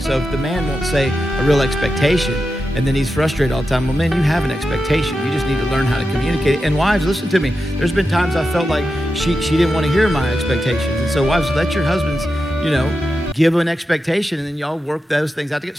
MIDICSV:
0, 0, Header, 1, 4, 480
1, 0, Start_track
1, 0, Key_signature, 2, "major"
1, 0, Tempo, 508475
1, 44, Time_signature, 4, 2, 24, 8
1, 12576, End_track
2, 0, Start_track
2, 0, Title_t, "Alto saxophone"
2, 0, Program_c, 0, 65
2, 46, Note_on_c, 0, 64, 90
2, 526, Note_on_c, 0, 66, 81
2, 540, Note_off_c, 0, 64, 0
2, 759, Note_off_c, 0, 66, 0
2, 765, Note_on_c, 0, 66, 87
2, 1005, Note_on_c, 0, 67, 96
2, 1020, Note_off_c, 0, 66, 0
2, 1965, Note_on_c, 0, 71, 111
2, 1979, Note_off_c, 0, 67, 0
2, 2445, Note_off_c, 0, 71, 0
2, 3883, Note_on_c, 0, 67, 105
2, 4107, Note_off_c, 0, 67, 0
2, 4125, Note_on_c, 0, 67, 99
2, 4348, Note_off_c, 0, 67, 0
2, 4364, Note_on_c, 0, 69, 104
2, 4844, Note_on_c, 0, 67, 103
2, 4858, Note_off_c, 0, 69, 0
2, 5799, Note_off_c, 0, 67, 0
2, 5805, Note_on_c, 0, 67, 91
2, 6251, Note_off_c, 0, 67, 0
2, 7723, Note_on_c, 0, 66, 98
2, 8170, Note_off_c, 0, 66, 0
2, 8203, Note_on_c, 0, 67, 86
2, 8650, Note_off_c, 0, 67, 0
2, 8684, Note_on_c, 0, 69, 103
2, 9644, Note_on_c, 0, 71, 108
2, 9658, Note_off_c, 0, 69, 0
2, 10124, Note_on_c, 0, 73, 99
2, 10138, Note_off_c, 0, 71, 0
2, 10604, Note_on_c, 0, 74, 108
2, 10618, Note_off_c, 0, 73, 0
2, 11078, Note_off_c, 0, 74, 0
2, 11084, Note_on_c, 0, 74, 106
2, 11565, Note_on_c, 0, 62, 103
2, 11579, Note_off_c, 0, 74, 0
2, 12044, Note_on_c, 0, 64, 91
2, 12058, Note_off_c, 0, 62, 0
2, 12279, Note_off_c, 0, 64, 0
2, 12285, Note_on_c, 0, 64, 90
2, 12525, Note_on_c, 0, 62, 92
2, 12539, Note_off_c, 0, 64, 0
2, 12576, Note_off_c, 0, 62, 0
2, 12576, End_track
3, 0, Start_track
3, 0, Title_t, "String machine"
3, 0, Program_c, 1, 50
3, 45, Note_on_c, 1, 55, 81
3, 45, Note_on_c, 1, 78, 92
3, 46, Note_on_c, 1, 64, 77
3, 1946, Note_off_c, 1, 78, 0
3, 1966, Note_on_c, 1, 67, 97
3, 3847, Note_off_c, 1, 55, 0
3, 3847, Note_off_c, 1, 64, 0
3, 3887, Note_on_c, 1, 59, 82
3, 3887, Note_on_c, 1, 62, 77
3, 7688, Note_off_c, 1, 59, 0
3, 7688, Note_off_c, 1, 67, 0
3, 7727, Note_on_c, 1, 64, 90
3, 7728, Note_on_c, 1, 57, 85
3, 9608, Note_off_c, 1, 62, 0
3, 9646, Note_on_c, 1, 62, 77
3, 11528, Note_off_c, 1, 57, 0
3, 11528, Note_off_c, 1, 64, 0
3, 11546, Note_off_c, 1, 62, 0
3, 11565, Note_on_c, 1, 62, 82
3, 11565, Note_on_c, 1, 66, 93
3, 11566, Note_on_c, 1, 59, 86
3, 12576, Note_off_c, 1, 59, 0
3, 12576, Note_off_c, 1, 62, 0
3, 12576, Note_off_c, 1, 66, 0
3, 12576, End_track
4, 0, Start_track
4, 0, Title_t, "Detuned saw bass"
4, 0, Program_c, 2, 39
4, 45, Note_on_c, 2, 28, 96
4, 221, Note_off_c, 2, 28, 0
4, 285, Note_on_c, 2, 28, 105
4, 373, Note_off_c, 2, 28, 0
4, 525, Note_on_c, 2, 28, 96
4, 701, Note_off_c, 2, 28, 0
4, 765, Note_on_c, 2, 28, 90
4, 941, Note_off_c, 2, 28, 0
4, 1005, Note_on_c, 2, 40, 87
4, 1181, Note_off_c, 2, 40, 0
4, 1245, Note_on_c, 2, 28, 100
4, 1333, Note_off_c, 2, 28, 0
4, 1365, Note_on_c, 2, 28, 106
4, 1453, Note_off_c, 2, 28, 0
4, 1486, Note_on_c, 2, 28, 81
4, 1661, Note_off_c, 2, 28, 0
4, 1725, Note_on_c, 2, 28, 94
4, 1813, Note_off_c, 2, 28, 0
4, 1845, Note_on_c, 2, 40, 96
4, 1933, Note_off_c, 2, 40, 0
4, 1965, Note_on_c, 2, 28, 99
4, 2141, Note_off_c, 2, 28, 0
4, 2205, Note_on_c, 2, 28, 105
4, 2293, Note_off_c, 2, 28, 0
4, 2445, Note_on_c, 2, 28, 101
4, 2621, Note_off_c, 2, 28, 0
4, 2685, Note_on_c, 2, 28, 94
4, 2861, Note_off_c, 2, 28, 0
4, 2924, Note_on_c, 2, 40, 89
4, 3100, Note_off_c, 2, 40, 0
4, 3164, Note_on_c, 2, 28, 95
4, 3252, Note_off_c, 2, 28, 0
4, 3284, Note_on_c, 2, 28, 103
4, 3372, Note_off_c, 2, 28, 0
4, 3405, Note_on_c, 2, 28, 84
4, 3581, Note_off_c, 2, 28, 0
4, 3645, Note_on_c, 2, 28, 99
4, 3733, Note_off_c, 2, 28, 0
4, 3765, Note_on_c, 2, 40, 92
4, 3853, Note_off_c, 2, 40, 0
4, 3884, Note_on_c, 2, 31, 96
4, 4060, Note_off_c, 2, 31, 0
4, 4124, Note_on_c, 2, 31, 102
4, 4212, Note_off_c, 2, 31, 0
4, 4364, Note_on_c, 2, 31, 95
4, 4540, Note_off_c, 2, 31, 0
4, 4604, Note_on_c, 2, 31, 94
4, 4780, Note_off_c, 2, 31, 0
4, 4843, Note_on_c, 2, 43, 91
4, 5020, Note_off_c, 2, 43, 0
4, 5083, Note_on_c, 2, 31, 99
4, 5172, Note_off_c, 2, 31, 0
4, 5203, Note_on_c, 2, 31, 111
4, 5292, Note_off_c, 2, 31, 0
4, 5323, Note_on_c, 2, 31, 83
4, 5500, Note_off_c, 2, 31, 0
4, 5564, Note_on_c, 2, 31, 95
4, 5652, Note_off_c, 2, 31, 0
4, 5683, Note_on_c, 2, 43, 95
4, 5772, Note_off_c, 2, 43, 0
4, 5804, Note_on_c, 2, 31, 90
4, 5980, Note_off_c, 2, 31, 0
4, 6044, Note_on_c, 2, 31, 103
4, 6132, Note_off_c, 2, 31, 0
4, 6284, Note_on_c, 2, 31, 98
4, 6461, Note_off_c, 2, 31, 0
4, 6525, Note_on_c, 2, 31, 97
4, 6701, Note_off_c, 2, 31, 0
4, 6765, Note_on_c, 2, 43, 89
4, 6941, Note_off_c, 2, 43, 0
4, 7006, Note_on_c, 2, 31, 98
4, 7093, Note_off_c, 2, 31, 0
4, 7125, Note_on_c, 2, 31, 109
4, 7213, Note_off_c, 2, 31, 0
4, 7246, Note_on_c, 2, 31, 84
4, 7421, Note_off_c, 2, 31, 0
4, 7485, Note_on_c, 2, 31, 101
4, 7573, Note_off_c, 2, 31, 0
4, 7605, Note_on_c, 2, 43, 97
4, 7693, Note_off_c, 2, 43, 0
4, 7725, Note_on_c, 2, 38, 95
4, 7901, Note_off_c, 2, 38, 0
4, 7965, Note_on_c, 2, 38, 106
4, 8053, Note_off_c, 2, 38, 0
4, 8205, Note_on_c, 2, 38, 98
4, 8381, Note_off_c, 2, 38, 0
4, 8445, Note_on_c, 2, 38, 97
4, 8621, Note_off_c, 2, 38, 0
4, 8685, Note_on_c, 2, 26, 90
4, 8861, Note_off_c, 2, 26, 0
4, 8924, Note_on_c, 2, 38, 95
4, 9012, Note_off_c, 2, 38, 0
4, 9045, Note_on_c, 2, 38, 109
4, 9133, Note_off_c, 2, 38, 0
4, 9164, Note_on_c, 2, 38, 82
4, 9340, Note_off_c, 2, 38, 0
4, 9404, Note_on_c, 2, 38, 99
4, 9492, Note_off_c, 2, 38, 0
4, 9525, Note_on_c, 2, 26, 101
4, 9613, Note_off_c, 2, 26, 0
4, 9645, Note_on_c, 2, 38, 91
4, 9821, Note_off_c, 2, 38, 0
4, 9885, Note_on_c, 2, 38, 100
4, 9973, Note_off_c, 2, 38, 0
4, 10124, Note_on_c, 2, 38, 96
4, 10300, Note_off_c, 2, 38, 0
4, 10364, Note_on_c, 2, 38, 99
4, 10540, Note_off_c, 2, 38, 0
4, 10603, Note_on_c, 2, 26, 92
4, 10780, Note_off_c, 2, 26, 0
4, 10843, Note_on_c, 2, 38, 99
4, 10932, Note_off_c, 2, 38, 0
4, 10964, Note_on_c, 2, 38, 107
4, 11052, Note_off_c, 2, 38, 0
4, 11084, Note_on_c, 2, 38, 84
4, 11260, Note_off_c, 2, 38, 0
4, 11324, Note_on_c, 2, 38, 97
4, 11412, Note_off_c, 2, 38, 0
4, 11443, Note_on_c, 2, 26, 94
4, 11532, Note_off_c, 2, 26, 0
4, 11564, Note_on_c, 2, 38, 96
4, 11740, Note_off_c, 2, 38, 0
4, 11803, Note_on_c, 2, 38, 105
4, 11892, Note_off_c, 2, 38, 0
4, 12043, Note_on_c, 2, 38, 98
4, 12220, Note_off_c, 2, 38, 0
4, 12284, Note_on_c, 2, 38, 92
4, 12460, Note_off_c, 2, 38, 0
4, 12524, Note_on_c, 2, 26, 91
4, 12576, Note_off_c, 2, 26, 0
4, 12576, End_track
0, 0, End_of_file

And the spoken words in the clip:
So if the man won't say a real expectation and then he's frustrated all the time, well, man, you have an expectation. You just need to learn how to communicate it. And wives, listen to me. There's been times I felt like she, she didn't want to hear my expectations. And so wives, let your husbands, you know, give an expectation and then y'all work those things out together.